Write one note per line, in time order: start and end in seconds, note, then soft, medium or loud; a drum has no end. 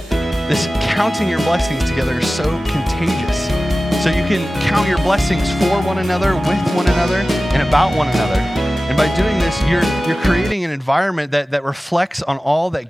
0.11 0.72 E2 loud
0.11 0.33 E3 medium
0.11 0.33 B3 medium
0.11 3.45 E4 medium
0.11 0.33 E4 medium
0.11 3.46 G#4 medium
0.11 0.31 G#4 medium
0.11 3.46 B4 medium
0.11 0.92 E5 loud
0.11 kick loud
0.11 closed hi-hat medium
0.32 0.53 B3 soft
0.32 0.54 E4 medium
0.32 0.54 G#4 medium
0.32 kick medium
0.32 clap medium
0.32 closed hi-hat medium
0.53 0.75 E3 medium
0.53 0.75 B3 medium
0.53 0.75 E4 medium
0.53 0.73 G#4 medium
0.53 snare medium
0.53 clap medium
0.53 closed hi-hat medium
0.74 0.93 G#2 medium
0.74 0.95 B3 soft
0.74 0.96 E4 soft
0.74 0.96 G#4 medium
0.74 kick medium
0.74 closed hi-hat medium
0.96 1.15 G#2 medium
0.96 1.17 E3 medium
0.96 1.18 B3 medium
0.96 1.17 E4 medium
0.96 1.15 G#4 medium
0.96 1.83 E5 loud
0.96 closed hi-hat medium
1.16 1.54 E2 medium
1.16 1.37 B3 soft
1.16 1.39 E4 soft
1.16 1.38 G#4 soft
1.16 closed hi-hat medium
1.37 1.59 E3 medium
1.37 1.60 B3 medium
1.37 1.59 E4 medium
1.37 1.57 G#4 medium
1.37 snare loud
1.37 clap medium
1.37 closed hi-hat medium
1.58 1.80 B3 medium
1.58 1.81 E4 medium
1.58 1.80 G#4 medium
1.58 kick medium
1.58 open hi-hat medium
1.80 2.41 E2 medium
1.80 2.02 E3 medium
1.80 2.02 B3 medium
1.80 2.01 E4 medium
1.80 2.00 G#4 medium
1.80 2.40 B4 medium
1.80 kick loud
1.80 closed hi-hat medium
2.01 2.22 B3 soft
2.01 2.23 E4 medium
2.01 2.23 G#4 medium
2.01 kick medium
2.01 clap medium
2.01 closed hi-hat medium
2.22 2.44 E3 medium
2.22 2.44 B3 medium
2.22 2.44 E4 medium
2.22 2.34 F#4 medium
2.22 2.42 G#4 medium
2.22 snare loud
2.22 clap loud
2.22 closed hi-hat loud
2.34 2.64 G#4 medium
2.43 2.62 G#2 medium
2.43 2.64 B3 soft
2.43 2.65 E4 medium
2.43 2.65 G#4 medium
2.43 kick medium
2.43 closed hi-hat medium
2.64 2.83 G#2 medium
2.64 2.86 E3 medium
2.64 2.86 B3 medium
2.64 2.86 E4 medium
2.64 2.84 G#4 loud
2.64 kick medium
2.64 closed hi-hat medium
2.85 3.23 E2 medium
2.85 3.07 B3 soft
2.85 3.08 E4 soft
2.85 3.07 G#4 medium
2.85 kick medium
2.85 closed hi-hat medium
3.07 3.28 E3 medium
3.07 3.29 B3 medium
3.07 3.29 E4 medium
3.07 3.27 G#4 medium
3.07 snare loud
3.07 clap medium
3.07 closed hi-hat medium
3.28 3.50 B3 soft
3.28 3.50 E4 soft
3.28 3.49 G#4 medium
3.28 4.33 D#5 medium
3.28 kick loud
3.28 open hi-hat medium
3.49 4.10 C#2 loud
3.49 3.70 C#3 medium
3.49 3.71 F3 medium
3.49 3.71 C#4 medium
3.49 6.62 D#4 medium
3.49 3.71 D#4 medium
3.49 6.62 F4 medium
3.49 3.69 G#4 medium
3.49 6.62 C#5 medium
3.49 kick medium
3.49 closed hi-hat medium
3.70 3.91 C#4 medium
3.70 3.92 D#4 medium
3.70 3.92 G#4 medium
3.70 kick medium
3.70 clap medium
3.70 closed hi-hat medium
3.91 4.13 F3 medium
3.91 4.13 C#4 medium
3.91 4.13 D#4 medium
3.91 4.11 G#4 medium
3.91 snare loud
3.91 clap medium
3.91 closed hi-hat loud
4.12 4.31 F2 medium
4.12 4.33 C#4 soft
4.12 4.34 D#4 soft
4.12 4.34 G#4 medium
4.12 kick medium
4.12 closed hi-hat medium
4.33 4.52 F2 medium
4.33 4.55 C#3 medium
4.33 4.55 F3 medium
4.33 4.55 C#4 medium
4.33 4.56 D#4 medium
4.33 4.53 G#4 medium
4.33 4.56 C#5 loud
4.33 closed hi-hat medium
4.54 4.91 C#2 loud
4.54 4.76 C#4 soft
4.54 4.77 D#4 soft
4.54 4.76 G#4 medium
4.54 4.77 B4 loud
4.54 closed hi-hat medium
4.76 4.97 F3 medium
4.76 4.98 C#4 medium
4.76 4.98 D#4 medium
4.76 4.95 G#4 medium
4.76 4.97 C#5 medium
4.76 snare loud
4.76 clap medium
4.76 closed hi-hat medium
4.97 5.18 C#4 soft
4.97 5.19 D#4 medium
4.97 5.18 G#4 medium
4.97 5.03 D#5 loud
4.97 kick loud
4.97 open hi-hat medium
5.18 5.79 C#2 loud
5.18 5.40 C#3 medium
5.18 5.40 F3 medium
5.18 5.40 C#4 medium
5.18 5.40 D#4 medium
5.18 5.38 G#4 medium
5.18 5.78 F5 loud
5.18 kick loud
5.18 closed hi-hat medium
5.39 5.60 C#4 medium
5.39 5.61 D#4 medium
5.39 5.60 G#4 soft
5.39 kick medium
5.39 clap medium
5.39 closed hi-hat medium
5.60 5.82 F3 medium
5.60 5.82 C#4 medium
5.60 5.82 D#4 medium
5.60 5.80 G#4 medium
5.60 snare loud
5.60 clap medium
5.60 closed hi-hat loud
5.81 6.00 F2 medium
5.81 6.02 C#4 soft
5.81 6.03 D#4 medium
5.81 6.03 G#4 medium
5.81 closed hi-hat medium
6.02 6.21 F2 medium
6.02 6.24 C#3 medium
6.02 6.24 F3 medium
6.02 6.24 C#4 medium
6.02 6.25 D#4 medium
6.02 6.14 F#4 medium
6.02 6.22 G#4 loud
6.02 closed hi-hat medium
6.14 6.44 G#4 medium
6.23 6.60 C#2 medium
6.23 6.44 C#4 soft
6.23 6.45 D#4 medium
6.23 6.45 G#4 medium
6.23 6.34 A#5 medium
6.23 kick medium
6.23 closed hi-hat medium
6.35 6.45 G#5 medium
6.44 6.66 F3 medium
6.44 6.66 C#4 medium
6.44 6.67 D#4 medium
6.44 6.65 G#4 medium
6.44 6.84 D#5 medium
6.44 snare medium
6.44 clap loud
6.66 6.89 C#4 soft
6.66 6.87 D#4 medium
6.66 6.88 D#4 medium
6.66 6.87 F4 medium
6.66 6.87 G#4 medium
6.66 6.87 C#5 medium
6.66 snare medium
6.77 snare medium
6.86 7.47 B1 loud
6.86 7.08 B2 medium
6.86 7.09 F#3 medium
6.86 7.09 A#3 medium
6.86 8.11 B3 medium
6.86 7.08 D#4 medium
6.86 8.11 F#4 medium
6.86 7.06 F#4 medium
6.86 7.31 B4 medium
6.86 8.11 D#5 medium
6.86 8.11 A#5 medium
6.86 kick loud
6.86 crash loud
7.07 7.29 A#3 medium
7.07 7.30 D#4 medium
7.07 7.29 F#4 medium
7.07 clap medium
7.07 ride medium
7.29 7.50 F#3 medium
7.29 7.51 A#3 medium
7.29 7.50 D#4 medium
7.29 7.49 F#4 medium
7.29 7.71 A#4 medium
7.29 7.69 D#5 loud
7.29 snare loud
7.29 clap loud
7.29 ride medium
7.50 7.68 D#2 medium
7.50 7.71 A#3 medium
7.50 7.72 D#4 medium
7.50 7.71 F#4 medium
7.50 kick medium
7.50 ride medium
7.71 7.90 D#2 medium
7.71 7.93 B2 medium
7.71 7.93 F#3 medium
7.71 7.93 A#3 medium
7.71 7.92 D#4 medium
7.71 7.91 F#4 loud
7.71 8.14 A#4 medium
7.71 8.14 F#5 loud
7.71 kick medium
7.71 ride medium
7.92 8.28 B1 loud
7.92 8.13 A#3 soft
7.92 8.14 D#4 soft
7.92 8.13 F#4 soft
7.92 ride medium
8.12 8.34 F#3 medium
8.12 8.35 A#3 medium
8.12 8.34 D#4 medium
8.12 8.56 F#4 soft
8.12 8.33 F#4 medium
8.12 8.24 G#4 medium
8.12 8.56 A#4 soft
8.12 8.55 B4 soft
8.12 8.56 D#5 medium
8.12 8.58 F#5 loud
8.12 snare loud
8.12 clap loud
8.12 ride medium
8.24 8.60 A#4 medium
8.34 8.56 A#3 soft
8.34 8.56 D#4 medium
8.34 8.55 F#4 medium
8.34 kick loud
8.34 ride medium
8.55 9.16 C#2 loud
8.55 8.77 C#3 medium
8.55 8.77 G#3 medium
8.55 8.77 B3 medium
8.55 10.21 E4 medium
8.55 8.77 E4 medium
8.55 10.21 G#4 medium
8.55 8.75 G#4 medium
8.55 10.21 B4 medium
8.55 10.21 C#5 medium
8.55 9.41 E5 loud
8.55 ride medium
8.76 8.98 B3 soft
8.76 8.99 E4 medium
8.76 8.98 G#4 medium
8.76 clap medium
8.76 ride medium
8.98 9.19 G#3 medium
8.98 9.20 B3 medium
8.98 9.19 E4 medium
8.98 9.17 G#4 medium
8.98 snare loud
8.98 clap loud
8.98 ride medium
9.18 9.46 E2 medium
9.18 9.40 B3 medium
9.18 9.40 E4 medium
9.18 9.40 G#4 medium
9.18 kick medium
9.18 ride medium
9.40 9.61 C#3 medium
9.40 9.61 G#3 medium
9.40 9.62 B3 loud
9.40 9.61 E4 medium
9.40 9.59 G#4 loud
9.40 9.84 C#5 loud
9.40 kick medium
9.40 ride medium
9.60 9.97 C#2 loud
9.60 9.81 B3 soft
9.60 9.82 E4 medium
9.60 9.82 G#4 soft
9.60 kick loud
9.60 ride medium
9.81 10.03 G#3 medium
9.81 10.03 B3 medium
9.81 10.03 E4 medium
9.81 10.01 G#4 medium
9.81 10.12 B4 medium
9.81 snare loud
9.81 clap loud
9.81 ride medium
10.02 10.23 B3 soft
10.02 10.25 E4 medium
10.02 10.24 G#4 medium
10.02 ride medium
10.24 10.52 B1 loud
10.24 10.45 B2 medium
10.24 10.46 F#3 medium
10.24 10.46 B3 medium
10.24 10.52 D4 medium
10.24 10.46 D4 medium
10.24 10.52 F#4 medium
10.24 10.45 F#4 medium
10.24 10.52 B4 medium
10.24 10.52 B4 loud
10.24 10.43 C#5 medium
10.24 10.52 D5 medium
10.24 kick loud
10.24 ride medium
10.45 10.52 F#3 medium
10.45 10.52 B3 soft
10.45 10.52 D4 medium
10.45 10.52 F#4 medium
10.45 10.52 C#5 medium
10.45 clap medium
10.45 ride medium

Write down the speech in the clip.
this counting your blessings together is so contagious. So you can count your blessings for one another, with one another, and about one another. And by doing this, you're, you're creating an environment that, that reflects on all that